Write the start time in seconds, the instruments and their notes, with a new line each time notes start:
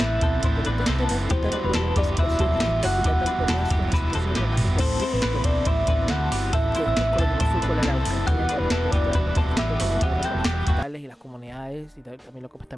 Already playing: synth keys C4 E4 A4 B4, soft synth lead E5, glockenspiel E6
0.00 fingered electric bass A1, overdriven electric guitar A2 A3 B3 C4 E4, clean electric guitar E4 B4
0.21 fingered electric bass B1, overdriven electric guitar B3 C4 E4, clean electric guitar C4 A4, kick, closed hi-hat
0.43 fingered electric bass A1, overdriven electric guitar A3 B3 C4 E4, clean electric guitar E4 C5, kick, closed hi-hat
0.65 fingered electric bass A1, overdriven electric guitar B3 C4 E4, clean electric guitar D4 B4, closed hi-hat
0.86 fingered electric bass C2, overdriven electric guitar A2 A3 B3 C4 E4, clean electric guitar C4 A4, snare, closed hi-hat
1.09 fingered electric bass F#1, overdriven electric guitar B3 C4 E4, open hi-hat
1.29 fingered electric bass E1, overdriven electric guitar E2 E3 G3 B3 F#4, clean electric guitar B3 G4, synth keys E4 F#4 G4, soft synth lead C5, glockenspiel C6, kick, closed hi-hat
1.33 overdriven electric guitar E4
1.52 overdriven electric guitar G3 B3 E4 F#4, clean electric guitar D4 B4, closed hi-hat
1.64 fingered electric bass E1, soft synth lead B4, glockenspiel B5
1.74 fingered electric bass E1, overdriven electric guitar E2 E3 G3 B3 E4 F#4, clean electric guitar E4 A4, snare, closed hi-hat
1.96 fingered electric bass F#1, overdriven electric guitar G3 B3 E4 F#4, clean electric guitar B3 G4, soft synth lead D5, glockenspiel D6, kick, closed hi-hat
2.17 fingered electric bass E1, overdriven electric guitar G3 B3 E4 F#4, clean electric guitar E4 B4, soft synth lead E5, glockenspiel E6, kick, closed hi-hat
2.39 fingered electric bass E1, overdriven electric guitar G3 B3 E4 F#4, clean electric guitar C4 A4, kick, closed hi-hat
2.60 fingered electric bass A1, overdriven electric guitar E2 E3 G3 B3 E4 F#4, clean electric guitar B3 G4, snare, closed hi-hat
2.82 fingered electric bass F#1, overdriven electric guitar G3 B3 E4 F#4, clean electric guitar A3 F#4, soft synth lead F#5, glockenspiel F#6, open hi-hat
3.04 fingered electric bass E1, overdriven electric guitar E2 E3 G3 B3 E4 F#4, clean electric guitar B3 G4, kick, closed hi-hat
3.26 overdriven electric guitar G3 B3 E4 F#4, clean electric guitar D4 B4, closed hi-hat
3.38 fingered electric bass E1
3.48 fingered electric bass E1, overdriven electric guitar E2 E3 G3 B3 E4 F#4, clean electric guitar E4 A4, snare, closed hi-hat
3.69 fingered electric bass F#1, overdriven electric guitar G3 B3 E4 F#4, clean electric guitar B3 G4, kick, closed hi-hat
3.92 fingered electric bass E1, overdriven electric guitar G3 B3 E4 F#4, clean electric guitar E4 B4, kick, closed hi-hat
4.13 fingered electric bass E1, overdriven electric guitar G3 B3 E4 F#4, clean electric guitar C4 A4, closed hi-hat
4.35 fingered electric bass A1, overdriven electric guitar E2 E3 G3 B3 E4 F#4, clean electric guitar B3 G4, snare, closed hi-hat
4.57 fingered electric bass G1, overdriven electric guitar G3 B3 E4 F#4, mid tom, open hi-hat
4.68 floor tom
4.78 fingered electric bass A1, overdriven electric guitar A2 A3 B3 C4 E4, synth keys C4 E4 A4, clean electric guitar C4 A4, soft synth lead C5, glockenspiel C6, kick, crash
5.00 overdriven electric guitar B3 C4 E4, clean electric guitar E4 C5, closed hi-hat
5.12 fingered electric bass A1, soft synth lead B4, glockenspiel B5
5.22 fingered electric bass A1, overdriven electric guitar A2 A3 B3 C4 E4, clean electric guitar E4 B4, snare, closed hi-hat
5.44 fingered electric bass B1, overdriven electric guitar B3 C4 E4, clean electric guitar C4 A4, soft synth lead D5, glockenspiel D6, kick, closed hi-hat
5.65 fingered electric bass A1, overdriven electric guitar A3 B3 C4 E4, clean electric guitar E4 C5, soft synth lead E5, glockenspiel E6, kick, closed hi-hat
5.87 fingered electric bass A1, overdriven electric guitar B3 C4 E4, clean electric guitar D4 B4, kick, closed hi-hat
6.08 fingered electric bass D2, overdriven electric guitar A2 A3 B3 C4 E4, clean electric guitar C4 A4, soft synth lead F#5, glockenspiel F#6, snare, closed hi-hat
6.31 fingered electric bass G1, overdriven electric guitar B3 C4 E4, clean electric guitar B3 G4, open hi-hat
6.53 fingered electric bass A1, overdriven electric guitar A2 A3 B3 C4 E4, clean electric guitar C4 A4, soft synth lead E5, glockenspiel E6, kick, closed hi-hat
6.75 overdriven electric guitar B3 C4 E4, clean electric guitar E4 C5, closed hi-hat
6.85 fingered electric bass A1, soft synth lead E5, glockenspiel E6
6.96 fingered electric bass A1, overdriven electric guitar A2 A3 B3 C4 E4, clean electric guitar E4 B4, snare, closed hi-hat
7.18 fingered electric bass B1, overdriven electric guitar B3 C4 E4, clean electric guitar C4 A4, soft synth lead A5, glockenspiel A6, kick, closed hi-hat
7.40 fingered electric bass A1, overdriven electric guitar A3 B3 C4 E4, clean electric guitar E4 C5, kick, closed hi-hat
7.62 fingered electric bass A1, overdriven electric guitar B3 C4 E4, clean electric guitar D4 B4, closed hi-hat
7.82 fingered electric bass C2, overdriven electric guitar A2 A3 B3 C4 E4, synth keys C4 E4 A4 C5, clean electric guitar C4 A4, snare, closed hi-hat
8.05 fingered electric bass F#1, overdriven electric guitar B3 C4 E4, open hi-hat
8.26 fingered electric bass E1, overdriven electric guitar E2 E3 G3 B3 E4 F#4, clean electric guitar B3 G4, synth keys E4 G4 B4, soft synth lead F#5, glockenspiel F#6, kick, closed hi-hat
8.48 overdriven electric guitar G3 B3 E4 F#4, clean electric guitar D4 B4, closed hi-hat
8.57 fingered electric bass E1, soft synth lead B4, glockenspiel B5
8.69 fingered electric bass E1, overdriven electric guitar E2 E3 G3 B3 E4 F#4, clean electric guitar E4 A4, snare, closed hi-hat
8.91 fingered electric bass F#1, overdriven electric guitar G3 B3 E4 F#4, clean electric guitar B3 G4, soft synth lead D5, glockenspiel D6, kick, closed hi-hat
9.13 fingered electric bass E1, overdriven electric guitar G3 B3 E4 F#4, clean electric guitar E4 B4, kick, closed hi-hat
9.35 fingered electric bass E1, overdriven electric guitar G3 B3 E4 F#4, clean electric guitar C4 A4, kick, closed hi-hat
9.57 fingered electric bass A1, overdriven electric guitar E2 E3 G3 B3 E4 F#4, clean electric guitar B3 G4, soft synth lead E5, glockenspiel E6, snare, closed hi-hat
9.80 fingered electric bass F#1, overdriven electric guitar G3 B3 E4 F#4, clean electric guitar A3 F#4, open hi-hat
10.01 fingered electric bass E1, overdriven electric guitar E2 E3 G3 B3 E4 F#4, clean electric guitar B3 G4, soft synth lead F#5, glockenspiel F#6, kick, closed hi-hat
10.23 overdriven electric guitar G3 B3 E4 F#4, clean electric guitar C4 A4, soft synth lead G5, glockenspiel G6, closed hi-hat
10.34 fingered electric bass E1
10.44 fingered electric bass E1, overdriven electric guitar E2 E3 G3 B3 E4 F#4, clean electric guitar B3 G4, snare, closed hi-hat
10.67 fingered electric bass F#1, overdriven electric guitar G3 B3 E4 F#4, clean electric guitar A3 F#4, kick, closed hi-hat